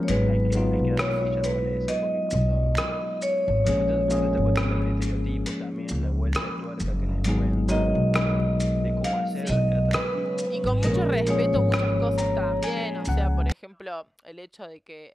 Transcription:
Already playing: tine electric piano F3
0.03 vibraphone C#5
0.08 upright bass G#1, tine electric piano F#3 G#3 B3 D#4 G#4, vibraphone B4, closed hi-hat
0.52 tine electric piano F#3 G#3 B3, shaker
0.56 tine electric piano D#4 F4
0.79 upright bass B1
0.97 vibraphone C#5, finger snap, cross-stick, closed hi-hat
1.44 vibraphone B4, closed hi-hat, shaker
1.88 vibraphone D#5, closed hi-hat
2.31 upright bass B1, shaker
2.75 finger snap, cross-stick, closed hi-hat
3.22 vibraphone C#5, shaker
3.48 upright bass G#1
3.65 upright bass A#1, tine electric piano F3 G#3 A#3 C#4 G#4, vibraphone C#5, closed hi-hat
4.09 tine electric piano F3 G#3 A#3 C#4 G#4, shaker
4.37 upright bass G#1
4.56 finger snap, cross-stick, closed hi-hat
5.02 closed hi-hat, shaker
5.46 closed hi-hat
5.89 upright bass C#2, shaker
6.33 finger snap, cross-stick, closed hi-hat
6.80 upright bass F#1, shaker
7.24 upright bass G#1, tine electric piano F#3 G#3 B3 D#4, closed hi-hat
7.29 tine electric piano G#4
7.69 tine electric piano F#3 G#3 B3 D#4 A#4, vibraphone D#5, shaker
7.95 upright bass B1
8.14 finger snap, cross-stick, closed hi-hat
8.60 closed hi-hat, shaker
9.04 vibraphone F5, closed hi-hat
9.47 upright bass B1, vibraphone D#5, shaker
9.91 vibraphone B4, finger snap, cross-stick, closed hi-hat
10.38 shaker
10.64 upright bass G#1
10.82 upright bass A#1, tine electric piano F3 G#3 A#3 C#4 G#4, vibraphone A#4, closed hi-hat
11.27 tine electric piano F3 G#3 A#3 C#4 G#4, vibraphone C#5, closed hi-hat, shaker
11.54 upright bass G#1
11.72 finger snap, cross-stick, closed hi-hat
12.18 tine electric piano A#5, closed hi-hat, shaker
12.63 tine electric piano G#5, closed hi-hat
13.05 upright bass C#2, tine electric piano F#5, shaker

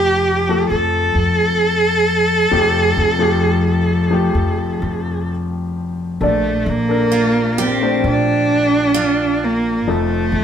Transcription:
Already playing: grand piano F1 F2 F3 A3 G4, upright bass F2, cello G4
0.49 grand piano F3 A3 A4
0.70 upright bass F2, cello A4
1.15 upright bass F2
2.51 grand piano F1 F2 F3 A3 G4, upright bass F2
2.98 upright bass F2
3.19 grand piano F3 A3 G4
4.11 grand piano F3 A3 G4
4.35 upright bass F2
4.82 upright bass F2
6.21 upright bass A#1, grand piano A#1 A#2 D4 A4 D5, cello A3
6.66 upright bass A#2, cello A#3
6.89 grand piano D4 A4 A#4
7.12 steel-string acoustic guitar F4
7.58 cello C4, steel-string acoustic guitar G4
7.82 grand piano A3 D4 C5
8.04 upright bass A#1, cello D4
8.94 steel-string acoustic guitar F4
9.44 cello A#3
9.86 upright bass F1, grand piano F1 F2 F3 D#4 A4, cello A3
10.32 upright bass F2

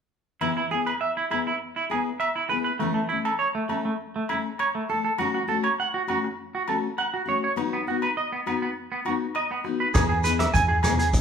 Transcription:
0.41 steel-string acoustic guitar E3 B3 E4 G#4, clean electric guitar E4, low agogo
0.57 clean electric guitar E4
0.71 steel-string acoustic guitar B3 E4 G#4, clean electric guitar G#4
0.86 clean electric guitar B4, low agogo
1.01 clean electric guitar E5
1.17 clean electric guitar E4
1.30 steel-string acoustic guitar B3 E4 G#4, clean electric guitar E4, low agogo
1.47 clean electric guitar E4
1.76 clean electric guitar E4
1.90 steel-string acoustic guitar B3 E4 G#4, clean electric guitar G#4, low agogo
2.20 clean electric guitar E5, low agogo
2.36 clean electric guitar E4
2.49 steel-string acoustic guitar B3 E4 G#4, clean electric guitar B4
2.64 clean electric guitar B4
2.79 steel-string acoustic guitar E3 A3 C#4 A4, clean electric guitar A3, low agogo
2.94 clean electric guitar A3
3.09 steel-string acoustic guitar A3 C#4, clean electric guitar E4, muted steel-string acoustic guitar stroke
3.25 clean electric guitar A4, low agogo
3.39 clean electric guitar C#5
3.55 clean electric guitar A3
3.69 clean electric guitar A3, steel-string acoustic guitar A3 C#4 A4, low agogo
3.85 clean electric guitar A3
4.16 clean electric guitar A3
4.29 steel-string acoustic guitar A3 C#4 A4, clean electric guitar E4, low agogo
4.59 clean electric guitar C#5, low agogo
4.75 clean electric guitar A3
4.89 steel-string acoustic guitar A3 A4, clean electric guitar A4
5.05 clean electric guitar A4
5.18 steel-string acoustic guitar F#3 A3 C#4 F#4, clean electric guitar F#4, low agogo
5.34 clean electric guitar F#4
5.48 steel-string acoustic guitar A3 C#4 F#4, clean electric guitar A4
5.64 clean electric guitar C#5, low agogo
5.80 clean electric guitar F#5
5.94 clean electric guitar F#4
6.07 steel-string acoustic guitar A3 C#4 F#4, clean electric guitar F#4, low agogo
6.24 muted clean electric guitar stroke
6.55 clean electric guitar F#4
6.68 steel-string acoustic guitar A3 C#4 F#4, clean electric guitar A4, low agogo
6.98 clean electric guitar F#5, low agogo
7.14 clean electric guitar F#4
7.26 steel-string acoustic guitar A3 C#4 F#4, clean electric guitar C#5
7.44 clean electric guitar C#5
7.56 steel-string acoustic guitar F#3 B3 D#4 F#4, muted clean electric guitar stroke, low agogo
7.73 clean electric guitar B3
7.87 steel-string acoustic guitar B3 D#4 F#4, clean electric guitar F#4
8.02 clean electric guitar B4, low agogo
8.17 clean electric guitar D#5
8.32 clean electric guitar B3
8.46 clean electric guitar B3, steel-string acoustic guitar B3 D#4 F#4, low agogo
8.62 clean electric guitar B3
8.92 clean electric guitar B3
9.05 steel-string acoustic guitar B3 D#4 F#4, clean electric guitar F#4, low agogo
9.35 clean electric guitar D#5, low agogo
9.51 clean electric guitar B3
9.64 steel-string acoustic guitar B3 D#4 F#4, muted clean electric guitar stroke
9.80 clean electric guitar B4
9.94 fingered electric bass E2, steel-string acoustic guitar E3 B3 E4 G#4, clean electric guitar G#4, kick, cross-stick, closed hi-hat, low agogo, shekere
10.09 clean electric guitar G#4
10.24 steel-string acoustic guitar B3 E4 G#4, clean electric guitar B4, closed hi-hat, shekere
10.39 clean electric guitar E5, cross-stick, closed hi-hat, high conga, low agogo
10.54 fingered electric bass E2, clean electric guitar G#5, kick, closed hi-hat, shekere
10.69 clean electric guitar G#4
10.83 steel-string acoustic guitar E4 G#4, clean electric guitar G#4, cross-stick, closed hi-hat, high conga, low conga, low agogo, shekere
10.87 steel-string acoustic guitar B3
10.99 clean electric guitar G#4, closed hi-hat
11.13 fingered electric bass B1, kick, closed hi-hat, shekere

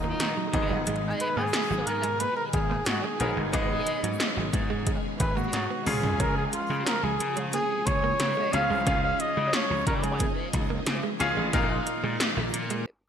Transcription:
Already playing: slap bass D#2, string machine A#2 D#3 F#3 D#4 F#4, grand piano D#3 A#3 D#4 F4 F#4 D#5, flugelhorn D#4
0.04 clean electric guitar A#3
0.20 slap bass D#3, snare, closed hi-hat
0.37 clean electric guitar F#3
0.53 slap bass G#1, grand piano G#2 B3 D#4 G#4 D#5, string machine B2 G#3 G#4, muted clean electric guitar stroke, kick, closed hi-hat
0.70 slap bass G1, clean electric guitar F#3
0.87 slap bass G#1, clean electric guitar G#3, closed hi-hat
1.20 flugelhorn B4, muted clean electric guitar stroke, closed hi-hat
1.37 slap bass G#2, clean electric guitar A#3, flugelhorn G#4
1.53 snare, closed hi-hat
1.70 slap bass G#1, clean electric guitar F#3
1.87 slap bass G#2, flugelhorn A#4, muted clean electric guitar stroke, closed hi-hat
2.03 clean electric guitar G#3, closed hi-hat
2.20 clean electric guitar A#3, flugelhorn B4, closed hi-hat
2.37 flugelhorn A#4
2.53 slap bass G#1, flugelhorn G#4, muted clean electric guitar stroke, kick, closed hi-hat
2.71 clean electric guitar A#3
2.86 slap bass G#2, flugelhorn F#4, snare, closed hi-hat
3.04 clean electric guitar G#3, flugelhorn G#4
3.20 slap bass A#1, grand piano G#2 B3 D#4 G#4 A#4, string machine C#4, muted clean electric guitar stroke, closed hi-hat
3.37 slap bass G1, clean electric guitar G#3
3.53 slap bass G#1, clean electric guitar G#3, grand piano B3 D#4 G#4 D#5, kick, closed hi-hat
3.87 muted clean electric guitar stroke, closed hi-hat
4.03 slap bass G#2, clean electric guitar F#3, closed hi-hat
4.20 snare, closed hi-hat
4.37 slap bass G#1, clean electric guitar F#3
4.53 slap bass G#2, muted clean electric guitar stroke, kick, closed hi-hat
4.70 clean electric guitar G#3
4.87 clean electric guitar G#3, kick, closed hi-hat
5.20 slap bass G#1, flugelhorn B4, muted clean electric guitar stroke, kick, closed hi-hat
5.37 clean electric guitar A#3, flugelhorn F#4
5.53 slap bass G#2, snare, closed hi-hat
5.70 clean electric guitar B3
5.86 slap bass C#2, string machine C#3 F3 F4, grand piano C#3 C#4 F4 G#4 F5, flugelhorn G#4, muted clean electric guitar stroke, mid tom, open hi-hat
6.03 slap bass C2, clean electric guitar C#4, floor tom
6.20 slap bass C#2, clean electric guitar C#4, flugelhorn A#4, kick, closed hi-hat
6.37 flugelhorn G#4
6.53 flugelhorn F4, muted clean electric guitar stroke, closed hi-hat
6.70 slap bass C#3, clean electric guitar G#3
6.86 flugelhorn A#4, snare, closed hi-hat
7.03 slap bass C#2, clean electric guitar F3, flugelhorn G#4
7.20 slap bass C#3, muted clean electric guitar stroke, closed hi-hat
7.37 clean electric guitar G#3, closed hi-hat
7.53 clean electric guitar A#3, flugelhorn G#4, closed hi-hat
7.87 slap bass C#2, flugelhorn C#5, muted clean electric guitar stroke, kick, closed hi-hat
8.04 clean electric guitar A#3
8.20 slap bass C#3, snare, closed hi-hat
8.37 clean electric guitar G#3
8.53 slap bass C#2, grand piano C#3 C#4 F4 G#4 F5, string machine D#4, flugelhorn F5, muted clean electric guitar stroke, closed hi-hat
8.70 slap bass C2, clean electric guitar G#3
8.86 slap bass C#2, grand piano C#4 F4 G#4 F5, clean electric guitar C#4, kick, closed hi-hat
9.04 flugelhorn F5
9.20 flugelhorn D#5, muted clean electric guitar stroke, closed hi-hat
9.37 slap bass C#3, clean electric guitar G#3
9.53 flugelhorn C#5, snare, closed hi-hat
9.70 slap bass C#2, clean electric guitar F3
9.87 slap bass C#3, flugelhorn A#4, muted clean electric guitar stroke, kick, closed hi-hat
10.04 clean electric guitar G#3, flugelhorn G#4, closed hi-hat
10.20 clean electric guitar A#3, kick, closed hi-hat
10.53 slap bass C#2, muted clean electric guitar stroke, kick, closed hi-hat
10.70 clean electric guitar A#3
10.86 slap bass C#3, snare, closed hi-hat
11.03 clean electric guitar G#3
11.20 slap bass C#2, grand piano C#4 F4 G#4 F5, muted clean electric guitar stroke, closed hi-hat
11.37 slap bass A1, clean electric guitar G#3
11.53 slap bass A#1, grand piano A#2 D#4 F4 A#4 F5, string machine D#3 A#3 F4 A#4, clean electric guitar A#3, kick, closed hi-hat
11.87 muted clean electric guitar stroke, closed hi-hat
12.03 slap bass A#2, clean electric guitar G#3
12.20 snare, closed hi-hat
12.37 slap bass A#1, clean electric guitar F3
12.53 slap bass A#2, muted clean electric guitar stroke, closed hi-hat
12.70 clean electric guitar G#3, closed hi-hat

